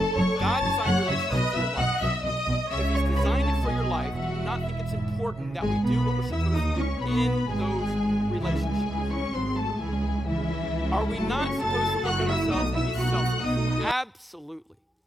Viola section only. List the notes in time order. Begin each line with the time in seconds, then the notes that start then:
Already playing: A4
0.40 C#5
1.32 B4
1.79 D#5
2.25 D#5
2.71 C#5
3.65 D#5
4.16 E5
5.61 G#3
5.84 B3
6.32 E4
6.55 D#4
6.80 C#4
7.03 B3
7.50 G#3
8.42 E3 E4
8.54 G#3 C#4
8.66 E3 E4
8.79 G#3 C#4
8.88 E3 E4
9.00 G#3 C#4
9.11 E3 E4
9.22 G#3 C#4
9.34 F#3 F#4
9.45 G#3 G#4
9.57 F#3 F#4
9.68 G#3 G#4
9.81 E3 E4
9.92 G#3 C#4
10.03 E3 E4
10.15 G#3 C#4
10.27 E3 E4
10.39 G#3 C#4
10.50 E3 E4
10.62 G#3 C#4
10.74 E3 E4
10.84 G#3 C#4
10.96 E3 E4
11.06 G#3 C#4
11.17 F#3 E4
11.30 A3 F#4
11.39 F#3 E4
11.51 A3 F#4
11.62 F#3 E4
11.73 A3 F#4
11.85 F#3 E4
11.95 A3 F#4
12.07 F#3 E4
12.18 A3 F#4
12.29 F#3 E4
12.41 A3 F#4
12.53 B3 D#4
12.63 A3 F#4
12.75 B3 D#4
12.87 A3 F#4
12.99 B3 D#4
13.10 A3 F#4
13.21 B3 D#4
13.32 A3 F#4
13.44 B3 D#4
13.56 A3 F#4
13.67 B3 D#4
13.78 A3 F#4